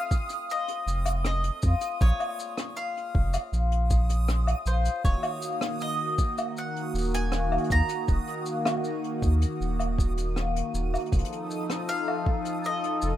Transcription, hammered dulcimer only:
Already playing: F2 D#3 A3 C#4 D#4 F4
0.10 C4
0.48 F4
0.87 C4
1.25 A3
1.63 F4
2.01 A#2
2.39 G#3
2.78 F4
3.15 C#4
3.53 F4
4.30 G#3
4.67 F4
5.05 D#3
5.43 A#3
5.81 F#4
6.19 D#4
6.58 F#4
6.95 D#4
7.33 A#3
7.71 F#4
8.08 D#3
8.47 A#3
8.85 F#4
9.23 D#4
9.62 F#4
9.99 D#4
10.38 A#3
10.75 F#4
11.13 F2
11.51 A3
11.89 F4
12.27 C4
12.65 F4
13.03 C4

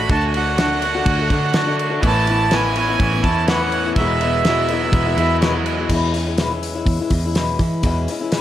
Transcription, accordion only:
0.11 A5
0.27 G#5
0.36 F#5
2.07 A5
2.54 G#5
2.76 G#5
3.24 A5
3.48 F#5
3.96 E5

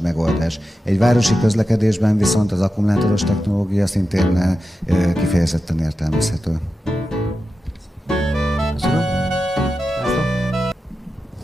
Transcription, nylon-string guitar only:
0.27 D3 F#3 A3 E4 F#4
1.01 D3 F#3 A3 E4 F#4
1.24 C#3 F#3 A#3 C#4 F#4
2.22 B2 D3 A3 B3 F#4
2.95 B2 D3 A3 B3 F#4
3.20 B2 E3 G3 B3 E4
4.17 E3 A3 C#4 E4
4.91 E3 A3 C#4 E4
5.15 D3 A3 D4 E4
6.12 D3 A3 D4 E4
6.86 D3 A3 D4 E4
7.11 E3 A3 C#4 E4
8.09 D3 F#3 A3 E4 F#4
8.83 C#3 F#3 A#3 C#4 F#4
9.56 C#3 F#3 A#3 C#4 F#4
10.05 B2 D3 A3 B3 F#4

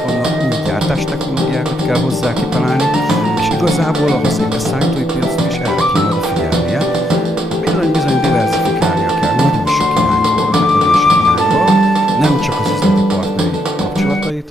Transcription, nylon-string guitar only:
Already playing: C3
0.09 C4 G4
0.24 D#3
0.66 C4 D4 G4
0.81 D#3
0.96 C4 D4 G4
1.39 D#3 C4 D4 G4
1.80 C4 D4 G4
1.96 D#3
2.11 C4 D4 G4
2.37 A3 D4 F#4
2.53 D3
2.94 A3 D4 F#4
3.10 A2
3.26 A3 D4 F#4
3.52 A3 D4 F#4
3.67 D3 A3 D4 F#4
4.07 A3 D4 F#4
4.23 A2
4.39 A3 D4 F#4
4.65 B3 D4 G4
4.81 E3
5.22 B3 D4 G4
5.39 B2
5.67 B3 D4 G4
5.95 E3 B3 D4 G4
6.36 B3 D4 G4
6.52 B2
6.80 B3 D4 G4
7.10 E3 A3 C4 G4
7.51 A3 C4 G4
7.67 E3
7.82 A3 C4 G4
8.08 A3 C4 G4
8.23 E3 A3 C4 G4
8.65 A3 C4 G4
8.81 E3
8.96 A3 C4 G4
9.22 A3 D4 F#4
9.39 D3
9.79 A3 D4 F#4
9.96 A2
10.10 A3 D4 F#4
10.37 A3 D4 F#4
10.53 D3 A3 D4 F#4
10.94 A3 D4 F#4
11.10 A2
11.25 A3 D4 F#4
11.51 B3 D4 A4
11.67 G3
12.08 B3 D4 A4
12.25 D3
12.40 B3 D4 A4
12.66 B3 D4 A4
12.82 G3 B3 D4 A4
13.23 B3 D4 A4
13.39 D3
13.53 B3 D4 A4
13.79 B3 D4 F#4
13.95 G3

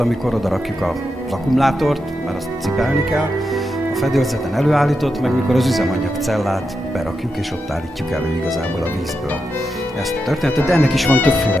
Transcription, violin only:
Already playing: E5
0.71 D#5
1.35 E5
3.93 E5
4.59 D#5
5.24 E5
6.58 D#5
7.28 F#5
7.52 G5
7.76 A5
7.97 B4
8.41 E5
8.63 D5
8.86 C5
9.08 D5
9.29 D#5
9.51 C5
9.73 B4
9.93 B4
10.16 A4
10.38 B4
10.59 C5
11.02 F#5
11.23 E5

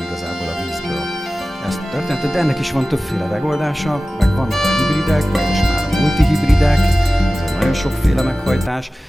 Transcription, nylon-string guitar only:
Already playing: F3 A4
0.00 C4
0.27 C4
0.55 G4
0.83 F3
1.40 C4
1.68 A4
1.96 F3
2.25 C4
2.53 C4
2.81 G4
3.10 F3
3.66 C4
3.94 A4
4.22 G2
4.51 D4
4.79 F3
5.07 B3
5.35 G2
5.64 D4
5.92 F3
6.21 B4
6.49 F3
6.77 E4
7.05 D4
7.34 D4
7.63 F3
7.91 E4
8.19 D4
8.47 A4

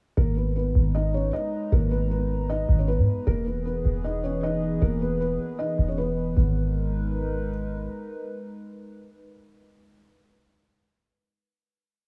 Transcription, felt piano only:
0.17 A#3 A#4
0.37 B3 B4
0.56 B3 B4
0.95 D#4 D#5
1.14 C#4 C#5
1.33 D#4 D#5
1.72 A#3 A#4
1.91 B3 B4
2.11 B3 B4
2.50 D#4 D#5
2.79 C#4 C#5
2.88 B3 B4
3.27 A#3 A#4
3.46 B3 B4
3.65 B3 B4
4.04 D#4 D#5
4.24 C#4 C#5
4.43 D#4 D#5
4.82 A#3 A#4
5.01 B3 B4
5.21 B3 B4
5.59 D#4 D#5
5.88 C#4 C#5
5.98 B3 B4
6.37 B3

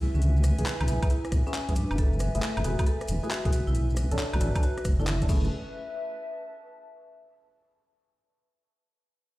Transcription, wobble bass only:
0.14 C#2
0.59 C#2
0.81 C#2
0.88 B1
1.32 B1
1.69 F#2
1.91 F#1
2.35 F#1
2.57 F#1
2.64 E1
3.09 E1
3.45 B1
3.67 B1
4.11 B1
4.33 B1
4.41 A1
4.85 F#1
5.29 F#1

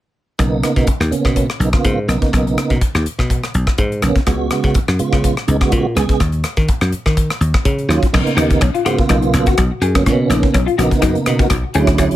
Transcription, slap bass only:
0.39 B1
0.76 B2
0.87 muted slap bass stroke
1.00 D#2
1.12 muted slap bass stroke
1.25 B2
1.60 B1
1.84 G#2
2.08 B1
2.33 B1
2.70 B2
2.81 muted slap bass stroke
2.95 D#2
3.06 muted slap bass stroke
3.18 B2
3.54 B1
3.78 G#2
4.03 B1
4.26 C#2
4.64 C#3
4.88 F#2
5.00 muted slap bass stroke
5.12 C#3
5.48 C#2
5.72 A#2
5.96 C#2
6.20 D#2
6.57 D#3
6.68 muted slap bass stroke
6.81 F#2
6.92 muted slap bass stroke
7.06 D#3
7.41 D#2
7.65 C#3
7.88 D#2
8.14 B1
8.26 muted slap bass stroke
8.36 D#2
8.61 B1
8.74 muted slap bass stroke
8.86 G#2
8.98 muted slap bass stroke
9.10 B1
9.34 B1
9.58 B1
9.81 F#2
10.06 B2
10.29 A#1
10.54 B1
10.78 A#1
11.02 F#2
11.15 muted slap bass stroke
11.27 B2
11.50 B1
11.75 D2
11.98 D2

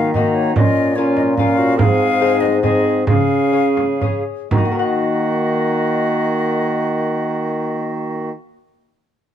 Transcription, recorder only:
Already playing: D#4
0.15 D#4
0.56 F#4
0.61 F4
0.96 F4
1.38 F4
1.57 F#4
1.78 A#4
1.82 G#4
2.62 G#4
3.07 G#4
4.51 F#4

